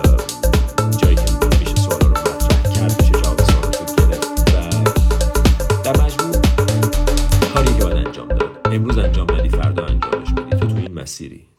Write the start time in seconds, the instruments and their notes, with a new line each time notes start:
Already playing: synth drone D4
0.04 sub bass A1, kick, closed hi-hat, low bongo, shaker
0.18 cross-stick, snare, shaker
0.29 closed hi-hat, open hi-hat
0.43 sub bass A1, closed hi-hat, low bongo, shaker
0.53 kick, cross-stick, snare, closed hi-hat, shaker
0.68 shaker
0.78 sub bass A2, cross-stick, closed hi-hat, open hi-hat, cowbell, low bongo
0.92 closed hi-hat, shaker
1.03 sub bass A1, kick, cross-stick, open hi-hat, shaker
1.17 snare, closed hi-hat, low bongo, shaker
1.27 closed hi-hat, open hi-hat
1.42 sub bass A1, cross-stick, closed hi-hat, shaker
1.51 kick, snare, closed hi-hat, low bongo, shaker
1.66 sub bass E1, cross-stick, closed hi-hat, shaker
1.76 closed hi-hat, mid tom, open hi-hat
1.91 cross-stick, closed hi-hat, low bongo, shaker
2.01 sub bass A1, kick, closed hi-hat, shaker
2.15 snare, cowbell, shaker
2.26 cross-stick, closed hi-hat, open hi-hat, low bongo
2.40 sub bass A1, closed hi-hat, shaker
2.50 kick, cross-stick, snare, closed hi-hat, shaker
2.65 closed hi-hat, mid tom, low bongo, shaker
2.75 sub bass A2, closed hi-hat, open hi-hat
2.89 snare, closed hi-hat, shaker
2.99 sub bass A1, kick, closed hi-hat, low bongo, shaker
3.14 cross-stick, closed hi-hat, shaker
3.24 closed hi-hat, open hi-hat
3.38 sub bass A1, cross-stick, snare, closed hi-hat, mid tom, low bongo, shaker
3.48 kick, snare, closed hi-hat, cowbell, shaker
3.63 sub bass E1, cross-stick, closed hi-hat, shaker
3.73 snare, closed hi-hat, open hi-hat, low bongo
3.88 closed hi-hat, shaker
3.98 sub bass A1, kick, cross-stick, closed hi-hat, shaker
4.12 snare, low bongo, shaker
4.22 cross-stick, closed hi-hat, open hi-hat
4.37 sub bass A1, closed hi-hat, shaker
4.47 kick, cross-stick, snare, closed hi-hat, low bongo, shaker
4.62 shaker
4.72 sub bass A2, closed hi-hat, open hi-hat
4.86 cross-stick, closed hi-hat, cowbell, low bongo, shaker
4.96 sub bass A1, kick, open hi-hat, shaker
5.11 cross-stick, snare, closed hi-hat, shaker
5.21 closed hi-hat, open hi-hat, low bongo
5.35 sub bass A1, cross-stick, closed hi-hat, shaker
5.45 kick, snare, closed hi-hat, shaker
5.60 sub bass E1, closed hi-hat, low bongo, shaker
5.70 cross-stick, closed hi-hat, mid tom, open hi-hat
5.84 closed hi-hat, shaker
5.94 sub bass A1, kick, cross-stick, closed hi-hat, low bongo, shaker
6.09 snare, shaker
6.19 cross-stick, closed hi-hat, open hi-hat, cowbell
6.32 sub bass A1, closed hi-hat, low bongo, shaker
6.43 kick, snare, closed hi-hat, shaker
6.58 cross-stick, closed hi-hat, mid tom, shaker
6.68 sub bass A2, snare, closed hi-hat, open hi-hat, low bongo
6.83 cross-stick, closed hi-hat, shaker
6.93 sub bass E1, snare, closed hi-hat, shaker
7.07 cross-stick, snare, closed hi-hat, low bongo, shaker
7.17 snare, closed hi-hat, open hi-hat
7.32 sub bass A1, snare, closed hi-hat, mid tom, shaker
7.42 cross-stick, snare, closed hi-hat, low bongo, shaker
7.56 sub bass A1, snare, closed hi-hat, cowbell, shaker
7.67 cross-stick, snare, closed hi-hat, open hi-hat
7.80 closed hi-hat, low bongo, shaker
7.91 sub bass A1, synth drone C4, closed hi-hat, low bongo
8.06 cross-stick, snare
8.16 closed hi-hat, open hi-hat
8.30 sub bass A1, low bongo
8.40 cross-stick, closed hi-hat
8.65 sub bass A2, cross-stick, closed hi-hat, cowbell, low bongo
8.89 sub bass A1, cross-stick, open hi-hat
9.04 snare, low bongo
9.14 closed hi-hat
9.29 sub bass A1, cross-stick
9.39 closed hi-hat, low bongo
9.53 sub bass E1, cross-stick
9.63 closed hi-hat, mid tom, open hi-hat
9.78 cross-stick, low bongo
9.88 sub bass A1, closed hi-hat
10.02 snare, cowbell
10.12 cross-stick, closed hi-hat, low bongo
10.27 sub bass A1
10.37 cross-stick, closed hi-hat
10.52 closed hi-hat, mid tom, low bongo
10.62 sub bass A2, cross-stick, closed hi-hat
10.76 snare